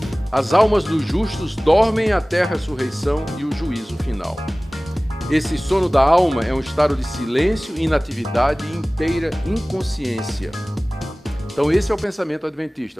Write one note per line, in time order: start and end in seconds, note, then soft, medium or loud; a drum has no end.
0.00 0.11 A#1 loud
0.00 0.14 A#4 medium
0.00 0.14 A#5 medium
0.00 snare medium
0.00 closed hi-hat medium
0.00 tambourine medium
0.00 high conga medium
0.00 low conga medium
0.12 0.24 G#2 medium
0.12 0.27 A#3 medium
0.12 0.27 C4 medium
0.12 0.27 D#4 medium
0.12 0.27 G4 medium
0.12 kick loud
0.12 closed hi-hat medium
0.26 closed hi-hat soft
0.36 0.48 G#2 medium
0.36 open hi-hat medium
0.36 tambourine medium
0.50 0.83 G#2 medium
0.50 0.62 A#3 medium
0.50 0.62 C4 medium
0.50 0.62 D#4 medium
0.50 0.62 G4 loud
0.50 closed hi-hat soft
0.50 tambourine medium
0.61 kick loud
0.61 snare loud
0.61 closed hi-hat medium
0.75 closed hi-hat medium
0.85 0.97 G#2 medium
0.85 1.06 A#3 medium
0.85 1.07 C4 medium
0.85 1.07 D#4 medium
0.85 1.07 G#4 medium
0.85 snare medium
0.85 open hi-hat loud
0.85 tambourine medium
0.99 1.31 G#2 medium
0.99 closed hi-hat soft
0.99 tambourine medium
1.09 kick loud
1.09 closed hi-hat medium
1.09 tambourine soft
1.23 1.43 A#3 medium
1.23 1.44 C4 medium
1.23 1.44 D#4 medium
1.23 1.44 G4 medium
1.23 closed hi-hat soft
1.33 1.68 G#1 medium
1.33 open hi-hat loud
1.33 tambourine medium
1.33 high conga medium
1.33 low conga medium
1.48 tambourine soft
1.58 2.04 A#3 medium
1.58 2.04 C4 medium
1.58 2.04 D#4 medium
1.58 2.04 G4 medium
1.58 kick loud
1.58 snare loud
1.58 closed hi-hat medium
1.71 1.97 D#2 medium
1.71 kick medium
1.71 closed hi-hat soft
1.82 open hi-hat loud
1.82 tambourine loud
1.96 2.05 C3 medium
1.96 closed hi-hat soft
1.96 tambourine medium
2.06 2.18 G#2 medium
2.06 2.21 A#3 medium
2.06 2.21 C4 medium
2.06 2.21 D#4 medium
2.06 2.21 G4 medium
2.06 kick loud
2.06 closed hi-hat medium
2.06 tambourine soft
2.20 closed hi-hat soft
2.30 2.42 G#2 medium
2.30 open hi-hat loud
2.30 tambourine medium
2.44 2.76 G#2 medium
2.44 2.55 A#3 medium
2.44 2.56 C4 medium
2.44 2.56 D#4 medium
2.44 2.56 G4 medium
2.44 closed hi-hat soft
2.44 tambourine medium
2.55 kick loud
2.55 snare loud
2.55 closed hi-hat medium
2.68 closed hi-hat soft
2.79 2.90 G#2 medium
2.79 3.00 A#3 medium
2.79 3.00 C4 medium
2.79 3.00 D#4 medium
2.79 3.00 G#4 medium
2.79 open hi-hat loud
2.79 tambourine loud
2.93 3.25 G#2 medium
2.93 closed hi-hat soft
2.93 tambourine soft
3.03 kick loud
3.03 closed hi-hat medium
3.03 tambourine soft
3.16 3.37 A#3 medium
3.16 3.37 C4 medium
3.16 3.37 D#4 medium
3.16 3.37 G4 medium
3.16 closed hi-hat soft
3.27 open hi-hat loud
3.27 tambourine medium
3.27 high conga medium
3.27 low conga loud
3.40 tambourine medium
3.51 3.97 A#3 medium
3.51 3.97 C#4 medium
3.51 3.97 F4 medium
3.51 3.97 G#4 medium
3.51 kick loud
3.51 snare loud
3.51 closed hi-hat medium
3.65 3.74 G#2 medium
3.65 closed hi-hat soft
3.76 muted fingered electric bass stroke soft
3.76 open hi-hat loud
3.76 tambourine medium
3.89 3.98 D#2 medium
3.89 closed hi-hat soft
3.89 tambourine medium
3.99 4.14 A#3 medium
3.99 4.14 C#4 medium
3.99 4.14 F4 medium
3.99 4.14 G#4 medium
3.99 kick loud
3.99 closed hi-hat medium
4.14 closed hi-hat soft
4.24 4.36 D#2 medium
4.24 open hi-hat loud
4.24 tambourine medium
4.37 4.70 D#2 medium
4.37 4.49 A#3 medium
4.37 4.49 C#4 medium
4.37 4.49 F4 medium
4.37 4.49 G#4 loud
4.37 closed hi-hat soft
4.37 tambourine soft
4.48 kick loud
4.48 snare loud
4.48 closed hi-hat medium
4.62 closed hi-hat soft
4.72 4.84 D#2 medium
4.72 4.93 A#3 medium
4.72 4.94 C#4 medium
4.72 4.94 F4 medium
4.72 4.94 A#4 medium
4.72 snare medium
4.72 open hi-hat loud
4.72 tambourine medium
4.86 5.18 D#2 medium
4.86 closed hi-hat soft
4.86 tambourine medium
4.96 kick loud
4.96 closed hi-hat medium
5.10 5.30 A#3 medium
5.10 5.31 C#4 medium
5.10 5.31 F4 medium
5.10 5.31 G#4 medium
5.10 closed hi-hat soft
5.21 5.55 A#1 medium
5.21 open hi-hat loud
5.21 tambourine medium
5.21 high conga medium
5.21 low conga loud
5.35 tambourine medium
5.44 5.91 A#3 medium
5.44 5.91 C#4 medium
5.44 5.91 F4 medium
5.44 5.91 G#4 medium
5.44 kick loud
5.44 snare loud
5.44 closed hi-hat medium
5.58 5.84 C#2 medium
5.58 kick medium
5.58 closed hi-hat soft
5.69 open hi-hat loud
5.69 tambourine medium
5.83 5.92 G#2 medium
5.83 closed hi-hat soft
5.83 tambourine medium
5.93 6.08 A#3 medium
5.93 6.08 C#4 medium
5.93 6.08 F4 medium
5.93 6.08 G#4 medium
5.93 kick loud
5.93 closed hi-hat medium
6.07 closed hi-hat soft
6.18 6.29 D#2 medium
6.18 open hi-hat loud
6.18 tambourine medium
6.31 6.63 D#2 medium
6.31 6.43 A#3 medium
6.31 6.43 C#4 medium
6.31 6.43 F4 medium
6.31 6.43 G#4 medium
6.31 closed hi-hat soft
6.31 tambourine soft
6.42 kick loud
6.42 snare loud
6.42 closed hi-hat medium
6.55 closed hi-hat soft
6.66 6.78 D#2 medium
6.66 6.87 A#3 medium
6.66 6.87 C#4 medium
6.66 6.87 F4 medium
6.66 6.88 A#4 medium
6.66 open hi-hat loud
6.66 tambourine medium
6.80 7.12 D#2 medium
6.80 closed hi-hat soft
6.80 tambourine medium
6.90 kick loud
6.90 snare medium
6.90 closed hi-hat medium
6.90 tambourine soft
7.03 7.24 A#3 medium
7.03 7.24 C#4 medium
7.03 7.24 F4 medium
7.03 7.24 G#4 medium
7.03 closed hi-hat soft
7.14 open hi-hat loud
7.14 tambourine medium
7.14 high conga medium
7.14 low conga medium
7.28 tambourine soft
7.38 7.84 A#3 medium
7.38 7.84 C#4 medium
7.38 7.84 F4 medium
7.38 7.85 G#4 medium
7.38 kick loud
7.38 snare loud
7.38 closed hi-hat medium
7.38 tambourine soft
7.52 7.61 D#2 medium
7.52 closed hi-hat soft
7.63 muted fingered electric bass stroke soft
7.63 open hi-hat loud
7.63 tambourine medium
7.76 7.85 D#2 medium
7.76 closed hi-hat soft
7.76 tambourine medium
7.87 7.98 G#2 medium
7.87 8.01 A#3 medium
7.87 8.01 C4 medium
7.87 8.02 D#4 medium
7.87 8.02 G4 medium
7.87 kick loud
7.87 closed hi-hat medium
8.01 closed hi-hat soft
8.11 8.23 G#2 medium
8.11 open hi-hat loud
8.11 tambourine medium
8.24 8.57 G#2 medium
8.24 8.36 A#3 medium
8.24 8.36 C4 medium
8.24 8.37 D#4 medium
8.24 8.37 G4 medium
8.24 closed hi-hat soft
8.24 tambourine soft
8.35 kick loud
8.35 snare loud
8.35 closed hi-hat medium
8.35 tambourine soft
8.49 closed hi-hat soft
8.59 8.71 G#2 medium
8.59 8.81 A#3 medium
8.59 8.81 C4 medium
8.59 8.81 D#4 medium
8.59 8.81 G#4 medium
8.59 snare medium
8.59 open hi-hat loud
8.59 tambourine loud
8.73 9.05 G#2 medium
8.73 closed hi-hat soft
8.73 tambourine soft
8.84 kick loud
8.84 closed hi-hat medium
8.97 9.18 A#3 medium
8.97 9.18 C4 medium
8.97 9.18 D#4 medium
8.97 9.18 G4 medium
8.97 closed hi-hat soft
9.08 9.43 G#1 medium
9.08 open hi-hat loud
9.08 tambourine medium
9.08 high conga medium
9.08 low conga medium
9.21 tambourine medium
9.32 9.78 A#3 medium
9.32 9.78 C4 medium
9.32 9.78 D#4 medium
9.32 9.78 G4 medium
9.32 kick loud
9.32 snare loud
9.32 closed hi-hat medium
9.32 tambourine soft
9.46 9.72 D#2 medium
9.46 kick medium
9.46 closed hi-hat soft
9.56 open hi-hat loud
9.56 tambourine medium
9.70 9.79 C3 loud
9.70 closed hi-hat soft
9.70 tambourine medium
9.80 9.92 G#2 medium
9.80 9.95 A#3 medium
9.80 9.95 C4 medium
9.80 9.95 D#4 medium
9.80 9.95 G4 medium
9.80 kick loud
9.80 closed hi-hat medium
9.94 closed hi-hat soft
10.05 10.16 G#2 medium
10.05 open hi-hat loud
10.05 tambourine medium
10.18 10.51 G#2 medium
10.18 10.30 A#3 medium
10.18 10.30 C4 medium
10.18 10.30 D#4 medium
10.18 10.30 G4 loud
10.18 closed hi-hat soft
10.18 tambourine medium
10.29 kick loud
10.29 snare loud
10.29 closed hi-hat medium
10.29 tambourine soft
10.43 closed hi-hat soft
10.53 10.65 G#2 medium
10.53 10.74 A#3 medium
10.53 10.74 C4 medium
10.53 10.74 D#4 medium
10.53 10.75 G#4 medium
10.53 open hi-hat loud
10.53 tambourine medium
10.67 10.99 G#2 medium
10.67 closed hi-hat soft
10.67 tambourine medium
10.77 kick loud
10.77 closed hi-hat medium
10.77 tambourine soft
10.91 11.11 A#3 medium
10.91 11.11 C4 medium
10.91 11.12 D#4 medium
10.91 11.12 G4 medium
10.91 closed hi-hat soft
11.01 open hi-hat loud
11.01 tambourine medium
11.01 high conga medium
11.01 low conga medium
11.16 tambourine soft
11.25 11.71 A#3 medium
11.25 11.71 C#4 medium
11.25 11.72 F4 medium
11.25 11.72 G#4 medium
11.25 kick loud
11.25 snare loud
11.25 closed hi-hat medium
11.25 tambourine soft
11.39 11.48 G#2 medium
11.39 closed hi-hat soft
11.49 muted fingered electric bass stroke soft
11.49 open hi-hat loud
11.49 tambourine medium
11.63 11.72 D#2 medium
11.63 closed hi-hat medium
11.63 tambourine soft
11.74 11.88 A#3 medium
11.74 11.88 C#4 medium
11.74 11.89 F4 medium
11.74 11.89 G#4 medium
11.74 kick loud
11.74 closed hi-hat medium
11.88 closed hi-hat soft
11.98 12.04 D#2 medium
11.98 open hi-hat medium
11.98 tambourine loud